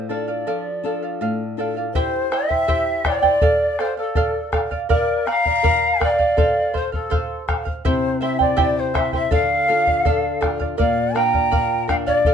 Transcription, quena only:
1.94 C5
2.32 E5
3.07 D5
3.80 C5
3.98 A4
4.91 D5
5.27 A#5
6.01 F5
6.76 C5
6.94 A4
7.85 C5
8.22 E5
8.41 D5
8.80 C5
8.98 E5
9.15 E5
9.34 F5
10.78 F5
11.15 A#5
11.89 G5
12.07 D5

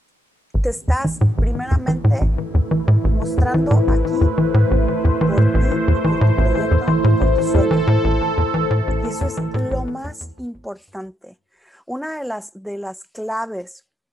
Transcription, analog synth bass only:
0.54 A1
0.88 E2
1.04 E3
1.21 A2
1.38 A1
1.71 E2
1.88 E3
2.04 A2
2.21 A1
2.54 E2
2.71 E3
2.88 A2
3.04 A1
3.37 E2
3.54 E3
3.71 A2
3.87 A1
4.21 E2
4.38 E3
4.54 A2
4.71 A1
5.04 E2
5.21 E3
5.37 A2
5.54 A1
5.88 E2
6.04 E3
6.21 A2
6.38 A1
6.71 E2
6.88 E3
7.04 A2
7.21 A1
7.54 E2
7.71 E3
7.87 A2
8.04 A1
8.37 E2
8.54 E3
8.71 A2
8.87 A1
9.21 E2
9.37 E3
9.54 A2
9.71 A1
10.04 E2
10.20 E2
10.37 D2
10.54 A1
10.87 G2
11.04 C2

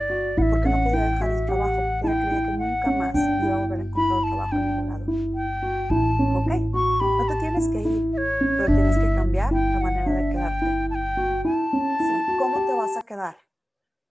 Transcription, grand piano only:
0.10 F#4
0.37 E4
0.65 C#4
0.93 E4
1.20 F#4
1.48 G4
2.04 E4
2.31 E4
2.86 C#4
3.14 D4
3.42 E4
3.97 E4
4.52 D4
5.08 E4
5.62 F#4
5.91 E4
6.19 C#4
6.46 E4
6.74 F#4
7.01 G4
7.57 E4
7.85 E4
8.41 C#4
8.68 D4
8.96 E4
9.51 E4
10.06 D4
10.62 E4
11.17 F#4
11.45 E4
11.73 C#4
12.00 E4
12.28 F#4
12.55 G4

